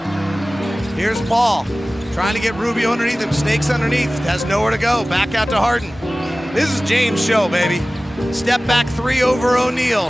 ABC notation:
X:1
M:3/4
L:1/8
Q:1/4=56
K:Gm
V:1 name="Violin"
z2 B2 B2 | z2 c2 c2 | z2 B2 B2 |]
V:2 name="Grand piano"
G,, [B,DG]2 [B,DG]2 [B,DG] | D,, [CD^F]2 [CDF]2 [CDF] | G,, [B,DG]2 [B,DG]2 [B,DG] |]
V:3 name="Cello" clef=bass
z2 G,2 G,2 | z2 ^F,2 F,2 | z2 D,2 D,2 |]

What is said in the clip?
Here's Paul trying to get Rubio underneath him. Snakes underneath. Has nowhere to go. Back out to Harden. This is James' show, baby. Step back three over O'Neal.